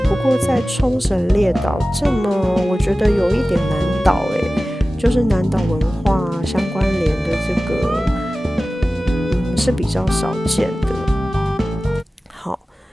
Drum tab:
HH |x-xx--oxxxxx--xx|x-xx--oxxxxx--xx|x-xx-xoxx-xx-xox|xxxx-xoxx-xx--xx|
SD |--o-o-------o--o|--ooo-------o--o|--o-o-------o---|--ooo--o----o--o|
BD |o-----o-o-o-----|o-----o-o-------|o-----o-o-o---o-|o-----o-o-------|

HH |xxxx-xoxx-xx-xxx|x-xx--oxx-xx-xxx|
SD |----o-------o--o|---oo--o----o--o|
BD |o-----o-o-o-----|o-----o-o-------|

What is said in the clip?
不过在冲绳列岛这么，我觉得有一点难岛诶，就是南岛文化相关联的这个，嗯，是比较少见的。好，